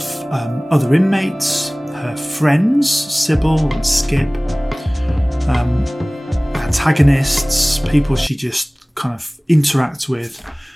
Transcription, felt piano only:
0.00 0.78 D3 medium
0.00 0.04 C4 medium
0.00 0.80 C4 medium
0.00 0.06 E4 medium
0.00 0.09 F4 loud
0.06 0.81 E4 medium
0.06 0.82 F4 medium
0.78 1.47 D3 medium
0.78 1.48 C4 medium
0.84 1.50 E4 medium
0.84 1.51 F4 medium
1.49 1.82 D3 medium
1.49 1.84 C4 medium
1.49 1.85 E4 medium
1.49 1.86 F4 loud
1.84 2.61 D3 medium
1.84 2.63 C4 medium
1.89 2.64 E4 medium
1.89 2.65 F4 medium
3.32 3.66 D3 loud
3.32 3.67 C4 medium
3.32 3.68 F4 medium
3.36 3.69 E5 loud
3.67 4.43 D3 medium
3.67 4.46 C4 medium
3.72 4.47 F4 medium
3.72 4.49 E5 medium
4.44 5.13 D3 medium
4.44 5.15 C4 medium
4.50 5.16 F4 medium
4.50 5.17 E5 loud
5.15 5.49 D3 loud
5.15 5.51 C4 medium
5.15 5.51 F4 medium
5.15 5.52 E5 loud
5.50 6.26 D3 medium
5.50 6.29 C4 medium
5.56 6.30 F4 medium
5.56 6.32 E5 medium
6.28 6.96 D3 medium
6.28 6.98 C4 medium
6.33 6.99 F4 medium
6.33 7.00 E5 loud
6.98 7.32 D3 loud
6.98 7.34 C4 medium
6.98 7.34 F4 medium
6.98 7.35 E5 loud
7.33 8.09 D3 medium
7.33 8.12 C4 medium
7.39 8.14 F4 medium
7.39 8.15 E5 medium
8.11 8.27 D3 medium
8.11 8.27 C4 medium
8.16 8.27 F4 medium
8.16 8.27 E5 loud

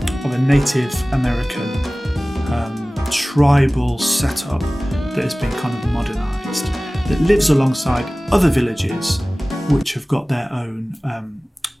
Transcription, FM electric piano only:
0.01 0.91 F#3 medium
0.01 0.91 A#3 medium
0.01 0.92 B3 medium
0.01 0.10 D4 medium
1.54 2.03 F#3 medium
1.54 2.03 G#3 medium
1.54 2.03 B3 medium
1.54 2.04 D#4 medium
2.15 2.40 F#3 medium
2.15 2.40 A#3 medium
2.15 2.41 B3 medium
2.15 2.41 D#4 medium
2.46 3.36 G3 medium
2.46 3.36 A#3 medium
2.46 3.37 C#4 medium
2.46 3.37 E4 medium
3.99 4.48 G3 medium
3.99 4.48 A#3 medium
3.99 4.48 C#4 medium
3.99 4.48 G4 medium
4.60 4.85 G3 medium
4.60 4.85 A#3 medium
4.60 4.86 C#4 medium
4.60 4.86 E4 medium
4.91 5.81 F#3 medium
4.91 5.81 A#3 medium
4.91 5.82 B3 medium
4.91 5.00 D4 medium
4.99 5.85 D#4 medium
6.44 6.93 F#3 medium
6.44 6.93 A#3 medium
6.44 6.93 B3 medium
6.44 6.53 D4 medium
6.52 6.97 D#4 medium
7.05 7.30 F#3 medium
7.05 7.30 A#3 medium
7.05 7.30 B3 medium
7.05 7.31 D#4 medium
7.35 8.26 E3 medium
7.35 8.26 G#3 medium
7.35 8.26 A#3 medium
7.35 8.26 C#4 medium
8.88 9.38 E3 medium
8.88 9.38 G#3 medium
8.88 9.38 A#3 medium
8.88 9.38 E4 medium
9.50 9.75 E3 medium
9.50 9.75 G#3 medium
9.50 9.75 A#3 medium
9.50 9.75 C#4 medium

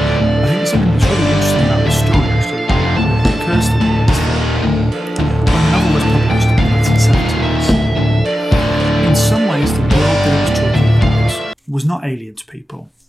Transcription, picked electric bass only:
0.00 0.15 D1 medium
0.19 0.45 D1 medium
0.75 1.00 D1 medium
1.02 1.54 G1 loud
1.58 1.84 D1 medium
1.86 2.11 D1 medium
2.14 2.39 D1 medium
2.70 2.95 F1 loud
2.97 3.22 D1 medium
3.53 3.78 D1 medium
3.80 4.06 D1 medium
4.08 4.59 D#1 medium
4.63 4.89 D1 medium
5.19 5.44 D1 medium
5.47 5.98 D1 loud
6.03 6.28 D1 medium
6.30 6.56 D1 medium
6.58 6.83 D1 medium
6.85 7.11 D1 medium
7.13 7.65 D#1 loud
7.69 7.95 D1 medium
7.96 8.22 D1 medium
8.52 9.04 D1 loud
9.07 9.33 D1 medium
9.63 9.88 D1 medium
9.91 10.42 G1 loud
10.46 10.72 D1 medium
10.74 11.00 D1 medium
11.02 11.28 D1 medium

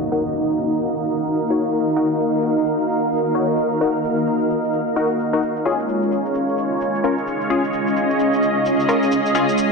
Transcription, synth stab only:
0.12 0.24 D#4 medium
0.12 0.24 F#4 medium
0.12 0.24 A#4 loud
1.50 1.62 D#4 medium
1.50 1.62 F#4 medium
1.50 1.62 C#5 medium
1.96 2.09 D#4 medium
1.96 2.09 F#4 medium
1.96 2.09 A#4 medium
3.35 3.47 D#4 medium
3.35 3.47 F#4 medium
3.35 3.47 C#5 medium
3.81 3.93 D#4 medium
3.81 3.93 F#4 medium
3.81 3.93 A#4 medium
4.96 5.09 D#4 medium
4.96 5.09 F#4 medium
4.96 5.09 A#4 medium
5.33 5.41 D#4 medium
5.33 5.41 F#4 medium
5.33 5.41 A#4 medium
5.65 5.78 C#4 medium
5.65 5.78 F4 medium
5.65 5.78 G#4 loud
7.04 7.16 C#4 medium
7.04 7.16 F4 medium
7.04 7.16 A#4 medium
7.50 7.62 C#4 medium
7.50 7.62 F4 medium
7.50 7.62 G#4 medium
8.89 9.01 C#4 medium
8.89 9.01 F4 medium
8.89 9.01 A#4 medium
9.35 9.47 C#4 medium
9.35 9.47 F4 medium
9.35 9.47 G#4 loud

